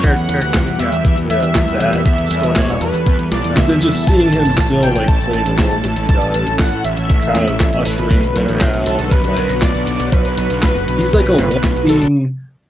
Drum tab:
HH |xxxxxxxxxxxxxxxx|xxxxxxxxxxxxxxxx|xxxxxxxxxxxxxxxx|xxxxxxxxxxxxxxxx|
CP |----x-------x---|----x-------x---|----x-------x---|----x-------x---|
SD |----o-------o---|----o-----o-o---|----o-------o---|----o-----o-o---|
BD |o---o---o---o---|o---o---o---o---|o---o---o---o---|o---o---o---o---|

HH |xxxxxxxxxxxxxxxx|xxxxxxxxxxxxxxxx|
CP |----x-------x---|----x-------x---|
SD |----o-------o---|----o-----o-o---|
BD |o---o---o---o---|o---o---o---o---|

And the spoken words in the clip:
fair, fair, Kimmy. Yeah. yeah, And, that and they store their metals. um, But then just seeing him still like play the role that he does, Yeah. kind of ushering Ben around and like you know, he's like a Yeah. walking